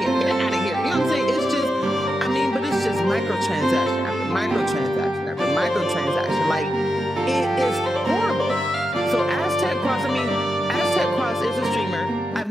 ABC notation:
X:1
M:2/4
L:1/16
Q:"Swing" 1/4=135
K:Gdor
V:1 name="Tin whistle"
c'2 a2 a2 g a | c' c' c'2 d'2 c'2 | d'4 b2 g a | g2 b c' b4 |
c'2 a2 a2 f2 | g6 z2 | d'2 c'2 d'2 c'2 | b2 g b b2 b2 |
a2 g2 a2 c'2 | b2 c'2 e'2 f'2 | d'2 c'2 d'2 c'2 | b2 d' e' d'4 |
d'2 c'2 d'2 c'2 | b4 z4 |]
V:2 name="Fiddle"
c2 A2 A2 G A | c/2 c/2 c c2 d2 c2 | d2 B2 B2 G A | G2 B c B4 |
c2 A2 A2 F2 | G6 z2 | d2 c2 d2 c2 | B2 G B B4 |
A2 G2 A2 c d | B2 c d e2 f2 | d2 c2 d2 c2 | B2 d e d4 |
d2 c2 d2 c2 | B4 z4 |]
V:3 name="Steel-string acoustic guitar"
[A,CFA]4 [A,CFA]4 | [C,G,CEG]4 [G,CEG]4 | [G,,D,G,B,DG]4 [G,B,DG]2 [G,B,DG]2 | [G,,D,G,B,DG]4 [G,B,DG]2 [G,B,DG]2 |
[A,CFA]4 [A,CFA]4 | [G,,D,G,B,DG]4 [G,B,DG]4 | [D,F,DFA]4 [F,DFA]2 [F,DFA]2 | [G,,D,G,B,DG]4 [G,B,DG]2 [G,B,DG]2 |
[D,F,DFA]4 [F,DFA]4 | [G,,D,G,B,DB]4 [G,B,DB]4 | [D,F,DFA]4 [F,DFA]4 | [G,,D,G,B,DB]4 [G,B,DB]4 |
[D,F,DFA]4 [F,DFA]2 [F,DFA]2 | [G,,D,G,B,DB]4 [G,B,DB]2 [G,B,DB]2 |]
V:4 name="Cello" clef=bass
G,,8- | G,,8 | G,,8- | G,,8- |
G,,8- | G,,8 | G,,8- | G,,8- |
G,,8- | G,,8 | G,,8- | G,,8- |
G,,8- | G,,8 |]